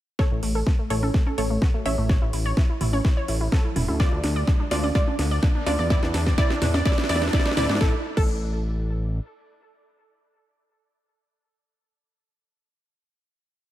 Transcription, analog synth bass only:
0.31 A1
0.43 A1
0.90 A1
1.38 A1
1.86 A1
1.98 A1
2.22 A1
2.33 A1
2.81 A1
3.28 A1
3.76 E1
3.88 D2
4.12 D2
4.24 D2
4.71 D2
5.19 D2
5.66 D2
5.79 E2
6.03 E2
6.14 E2
6.62 E2
7.09 E2
7.57 D2
7.69 G#2
7.81 A1
8.17 A1

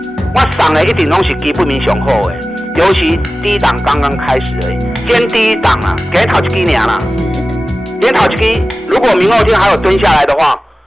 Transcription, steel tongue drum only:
0.19 F#3
0.53 B4
0.71 A3
1.05 F#4
1.39 D4
1.55 B3
1.89 F#3
2.23 B4
2.41 A3
2.75 F#4
3.10 D4
3.26 B3
3.60 F#3
3.94 B3
4.28 F#3
4.62 B4
4.80 A3
5.14 F#4
5.48 D4
5.63 B3
5.98 F#3
6.32 B4
6.50 A3
6.84 F#4
7.19 D4
7.34 B3
7.69 F#3
8.02 B4
8.21 A3
8.55 F#4
8.89 D4
9.04 B3
9.38 F#3
9.72 B4
9.91 A3

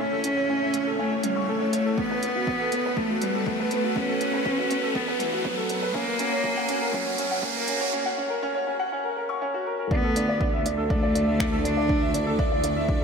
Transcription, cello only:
0.01 C#4
1.00 A3
1.24 G3
1.49 A3
1.98 B3
2.97 A3
3.22 G3
3.47 A3
3.97 C#4
4.95 B3
5.20 E3
5.45 F#3
5.94 A#3
6.94 F#3
7.19 F#3
7.44 A#3
9.91 B3
10.90 A3
11.64 D4

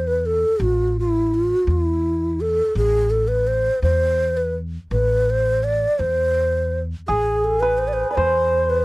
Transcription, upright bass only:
Already playing: E2
0.60 A1
1.67 E2
2.75 A1
3.82 E2
4.91 A1
5.99 E2
7.09 A1
8.17 E2

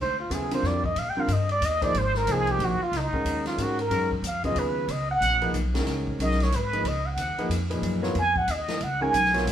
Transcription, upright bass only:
Already playing: D2
0.30 D#2
0.63 F2
0.96 A#2
1.16 muted upright bass stroke
1.28 G2
1.61 D#2
1.93 G#1
2.26 C2
2.59 A#1
2.79 muted upright bass stroke
2.92 C#2
3.13 muted upright bass stroke
3.25 D#2
3.58 G#2
3.90 F#2
4.22 F2
4.55 D#2
4.88 C#2
5.21 A#1
5.53 B1
5.86 C#2
6.19 B1
6.52 G#1
6.84 C#2
7.16 D#2
7.37 muted upright bass stroke
7.49 F2
7.82 F#2
8.15 F2
8.48 D#2
8.81 C#2
9.13 B1
9.46 G#1

